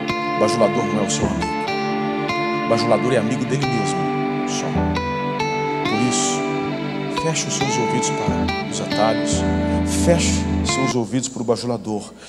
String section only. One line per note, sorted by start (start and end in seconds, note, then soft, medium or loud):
0.00 10.92 D3 medium
0.00 3.57 A3 medium
0.00 3.57 F4 medium
0.10 3.58 D4 medium
3.63 10.64 G3 medium
3.63 7.11 B3 medium
3.63 10.64 E4 medium
7.13 10.92 A3 medium
10.66 10.92 C4 medium
10.66 10.92 F4 medium